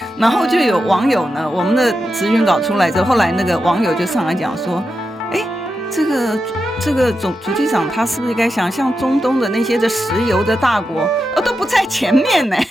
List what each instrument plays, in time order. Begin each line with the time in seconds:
Already playing: tanpura A2 E3 A3
0.22 sarangi B3, tabla na
0.30 tanpura A3
0.46 tabla te
0.68 sarangi A3, tabla na
0.81 tanpura A2
0.91 sarangi B3, tabla ke
1.13 tabla tin
1.32 tanpura E3, tabla na
1.59 sarangi D4, tabla na
1.82 tanpura A3, sarangi F4, tabla te
2.00 sarangi F4
2.05 sarangi E4, tabla te
2.28 tanpura A3, tabla te
2.39 sarangi D4
2.51 tabla te
2.73 sarangi C4, tabla te
2.81 tanpura A2
2.95 sarangi B3, tabla na, tabla ge
3.17 tabla ge
3.32 tanpura E3
3.41 tabla tin, tabla ge
3.64 sarangi D4, tabla na
3.74 sarangi E4
3.81 tanpura A3
3.85 sarangi F4, tabla na
3.96 sarangi E4
4.09 sarangi D4, tabla te
4.20 sarangi C4
4.31 tanpura A3, sarangi B3, tabla te
4.42 sarangi C4, tabla te
4.53 sarangi D4, tabla ke
4.65 sarangi B3, tabla te
4.77 tanpura A2, tabla tin
4.88 sarangi E4
4.98 tabla na
5.20 sarangi F4, tabla na
5.28 tanpura E3
5.42 tabla te
5.66 sarangi G4, tabla te
5.76 tanpura A3
5.88 tabla te
6.11 sarangi A4, tabla te
6.24 tanpura A3
6.34 tabla te
6.55 tanpura E3, sarangi B4, tabla na, tabla ge
6.77 tabla ge
7.00 tabla tin, tabla ge
7.04 tanpura A3
7.23 tabla na
7.45 sarangi A4, tabla na
7.54 tanpura A3
7.67 tabla te
7.79 sarangi G4
7.89 sarangi E4, tabla na
8.01 tanpura A2
8.11 sarangi E4, tabla ke
8.34 tabla tin
8.49 tanpura E3
8.57 tabla na
8.71 sarangi G4
8.78 sarangi F4, tabla na
8.97 tanpura A3, tabla ke
9.12 tabla te
9.23 sarangi G4, tabla te
9.44 tanpura A3, tabla te
9.66 sarangi A4, tabla te
9.87 tabla te
9.95 tanpura A2
10.10 sarangi B4, tabla na, tabla ge
10.32 tabla ge
10.42 tanpura E3
10.54 tabla tin, tabla ge
10.75 tabla na
10.85 tabla ke
10.92 tanpura A3
10.97 sarangi D5, tabla na
11.19 sarangi C5, tabla te
11.40 tanpura A3, sarangi B4, tabla na
11.62 tabla ke
11.84 tanpura A2, tabla tin
12.06 sarangi D5, tabla na
12.25 sarangi C5, tabla na
12.35 tanpura E3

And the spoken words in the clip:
然后就有网友呢，我们的咨询稿出来之后，后来那个网友就上来讲说，哎，这个。这个总主机长他是不是应该想像中东的那些的石油的大国，呃，都不在前面呢？